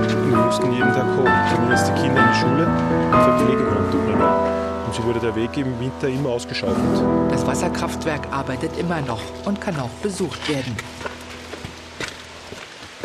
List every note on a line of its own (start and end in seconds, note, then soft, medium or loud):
0.00 0.31 A1 medium
0.00 0.28 A2 soft
0.00 0.14 F#3 soft
0.00 0.34 D5 soft
0.00 0.40 F#5 medium
0.00 0.41 C6 soft
0.00 0.37 D6 medium
0.00 0.40 F#6 medium
0.14 0.37 F#3 soft
0.32 1.23 A1 soft
0.32 0.79 D#5 soft
0.32 0.79 B5 soft
0.32 0.82 D#6 medium
0.59 0.96 F#3 soft
0.80 1.19 A2 soft
0.80 1.24 F#5 medium
0.80 1.27 F#6 medium
1.04 1.28 F#3 soft
1.26 2.16 G1 medium
1.26 1.70 A5 medium
1.26 1.69 E6 medium
1.26 1.72 A6 medium
1.50 1.87 E3 soft
1.71 2.10 G2 soft
1.71 2.16 G5 soft
1.71 2.18 G6 medium
1.96 2.19 E3 soft
2.17 3.12 A1 medium
2.17 3.10 A5 medium
2.17 3.10 E6 medium
2.17 3.14 A6 medium
2.42 2.80 E3 soft
2.66 3.05 E2 soft
2.90 3.15 E3 soft
3.12 4.19 B1 medium
3.12 4.18 D#5 medium
3.12 4.18 C6 medium
3.12 4.22 D#6 medium
3.40 3.83 A3 soft
3.67 4.11 F#2 soft
3.95 4.23 A3 soft
4.14 6.58 E2 soft
4.18 6.61 G3 soft
4.18 6.62 B3 soft
4.18 6.62 B4 soft
4.18 5.99 E5 soft
4.18 5.99 B5 medium
4.18 6.03 E6 medium
6.67 10.06 E1 soft
6.75 10.14 B1 soft
6.84 10.23 E3 soft
6.92 10.30 G3 soft
7.00 10.39 B3 soft
7.08 10.47 E4 soft